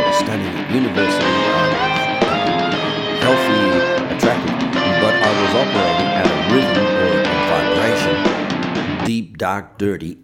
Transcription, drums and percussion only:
1.21 kick, crash, china
1.71 china
1.96 kick
2.21 snare, china
2.47 kick
2.59 kick
2.72 kick, china
3.22 kick, china
3.72 china
3.98 kick
4.22 snare, china
4.48 kick
4.61 kick
4.73 kick, china
5.23 kick, china, crash
5.75 china
6.00 kick
6.25 snare, china
6.50 kick
6.62 kick
6.75 kick, china
7.25 kick, china
7.75 china
8.00 kick
8.25 snare, china
8.50 kick
8.63 kick
8.75 kick, snare
9.00 mid tom

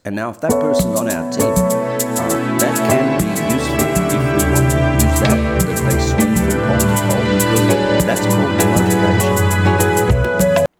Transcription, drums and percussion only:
0.50 cabasa
0.79 high conga, cabasa
0.96 cabasa
1.10 cabasa
1.40 cabasa
1.56 high conga, cabasa
1.70 cabasa
2.00 cabasa
2.16 cabasa
2.30 cabasa
2.60 cabasa
2.76 cabasa
2.90 cabasa
3.19 high conga, cabasa
3.36 cabasa
3.50 cabasa
3.80 cabasa
3.96 high conga, cabasa
4.10 cabasa
4.40 cabasa
4.56 cabasa
4.70 cabasa
5.00 cabasa
5.16 cabasa
5.30 cabasa
5.60 high conga, cabasa
5.76 cabasa
5.91 cabasa
6.21 cabasa
6.35 high conga, cabasa
6.50 cabasa
6.80 cabasa
6.97 cabasa
7.10 cabasa
7.40 cabasa
7.56 cabasa
7.70 cabasa
8.00 high conga, cabasa
8.16 cabasa
8.31 cabasa
8.60 cabasa
8.76 high conga, cabasa
8.90 cabasa
9.21 cabasa
9.37 cabasa
9.51 cabasa
9.81 cabasa
9.97 cabasa
10.10 kick, cabasa
10.24 high bongo
10.39 high conga, cabasa
10.56 cabasa, low woodblock

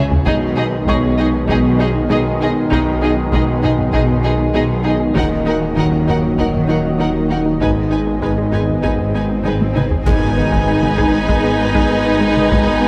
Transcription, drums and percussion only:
0.11 taiko low
0.26 taiko
0.88 taiko
1.49 taiko
2.71 taiko
3.33 taiko
3.64 taiko low-mid
3.79 taiko low-mid
3.94 taiko
4.10 taiko low-mid
5.16 taiko
5.77 taiko
6.08 taiko low-mid
6.24 taiko low-mid
6.39 taiko
6.55 taiko low-mid
7.61 taiko
8.23 taiko
8.53 taiko low-mid
8.69 taiko low-mid
8.84 taiko
8.99 taiko low-mid
9.45 taiko high
9.61 taiko high
9.76 taiko mid
9.91 taiko low
10.06 taiko
10.52 taiko
10.83 taiko mid
10.98 taiko
11.29 taiko
11.76 taiko
12.37 taiko mid
12.52 taiko

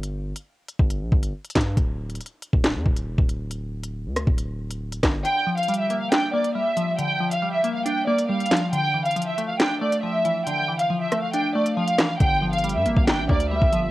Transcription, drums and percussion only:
0.03 closed hi-hat
0.36 closed hi-hat
0.68 closed hi-hat
0.79 kick
0.90 closed hi-hat
1.12 kick
1.23 closed hi-hat
1.45 closed hi-hat
1.50 closed hi-hat
1.55 kick, snare, clap, closed hi-hat
1.61 closed hi-hat
1.77 kick, closed hi-hat
2.10 closed hi-hat
2.15 closed hi-hat
2.21 closed hi-hat
2.26 closed hi-hat
2.42 closed hi-hat
2.53 kick
2.64 snare, clap, closed hi-hat
2.86 kick
2.97 closed hi-hat
3.18 kick
3.29 closed hi-hat
3.51 closed hi-hat
3.84 closed hi-hat
4.16 cross-stick, closed hi-hat
4.27 kick
4.38 closed hi-hat
4.71 closed hi-hat
4.92 closed hi-hat
5.03 kick, cross-stick, snare, clap, closed hi-hat
5.25 closed hi-hat
5.58 closed hi-hat
5.63 closed hi-hat
5.68 closed hi-hat
5.74 closed hi-hat
5.90 closed hi-hat
6.12 snare, clap, closed hi-hat
6.45 closed hi-hat
6.77 closed hi-hat
6.99 closed hi-hat
7.32 closed hi-hat
7.64 closed hi-hat
7.86 closed hi-hat
8.18 closed hi-hat
8.40 closed hi-hat
8.46 closed hi-hat
8.51 snare, clap, closed hi-hat
8.56 closed hi-hat
8.73 closed hi-hat
9.05 closed hi-hat
9.11 closed hi-hat
9.16 closed hi-hat
9.22 closed hi-hat
9.38 closed hi-hat
9.60 snare, clap, closed hi-hat
9.92 closed hi-hat
10.25 closed hi-hat
10.47 closed hi-hat
10.79 closed hi-hat
11.12 cross-stick, closed hi-hat
11.34 closed hi-hat
11.66 closed hi-hat
11.88 closed hi-hat
11.99 cross-stick, snare, clap, closed hi-hat
12.21 kick, closed hi-hat
12.53 closed hi-hat
12.59 closed hi-hat
12.64 closed hi-hat
12.69 closed hi-hat
12.86 closed hi-hat
12.97 kick
13.08 snare, clap, closed hi-hat
13.29 kick
13.40 closed hi-hat
13.62 kick
13.73 closed hi-hat

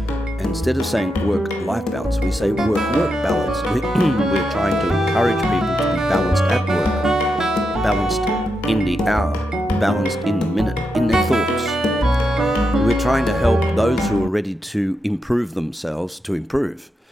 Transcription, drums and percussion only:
0.09 high bongo, high conga
0.27 high conga, claves
0.44 high bongo, high conga
0.62 high conga
0.80 high bongo, high conga
0.97 high conga, claves
1.16 high bongo, low bongo, high conga
1.33 high conga
1.51 high bongo, high conga, claves
1.69 high bongo, high conga
1.87 high bongo, high conga
2.04 high bongo, high conga
2.22 high bongo, high conga, claves
2.40 high bongo, high conga
2.57 low bongo, high conga, claves
2.75 low bongo, high conga
2.94 high bongo, high conga
3.11 high conga, claves
3.29 high bongo, high conga
3.47 high conga
3.65 high bongo, high conga
3.83 high conga, claves
4.01 high bongo, low bongo, high conga
4.18 high conga
4.36 high bongo, high conga, claves
4.54 high bongo, high conga
4.71 high bongo, high conga
4.89 high bongo, high conga
5.07 high bongo, high conga, low conga, claves
5.25 high conga, low conga
5.43 high bongo, low bongo, high conga, claves
5.61 high bongo, high conga
5.79 high bongo, high conga
5.96 high conga, claves
6.14 high bongo, high conga
6.32 high conga
6.50 high bongo, high conga
6.67 high conga, claves
6.86 high bongo, low bongo, high conga
7.04 high conga
7.20 high bongo, high conga, claves
7.39 high bongo, high conga
7.56 high bongo, high conga
7.74 high bongo, high conga
7.92 high bongo, high conga, low conga, claves
8.10 high conga
8.27 high bongo, low bongo, high conga, claves
8.46 high bongo, high conga
8.64 high bongo, high conga
8.81 high conga, claves
8.99 high bongo, high conga
9.17 high conga
9.35 high bongo, high conga
9.52 high conga, claves
9.70 high bongo, low bongo, high conga
9.88 high conga
10.05 high bongo, high conga, claves
10.24 high bongo, high conga
10.41 high bongo, high conga
10.59 high bongo, high conga
10.77 high bongo, high conga, low conga, claves
10.95 high conga, low conga
11.12 high bongo, low bongo, high conga, claves
11.30 high bongo, high conga
11.48 high bongo, high conga
11.66 high conga, claves
11.84 high bongo, high conga
12.02 high conga
12.20 high bongo, high conga
12.37 high conga, claves
12.55 high bongo, low bongo, high conga
12.73 high conga
12.90 high bongo, high conga, claves
13.09 high bongo, high conga
13.26 high bongo, high conga
13.44 high bongo, high conga
13.62 high bongo, high conga, low conga, claves
13.80 high conga, low conga
13.98 high bongo, low bongo, high conga, claves
14.16 high bongo, high conga

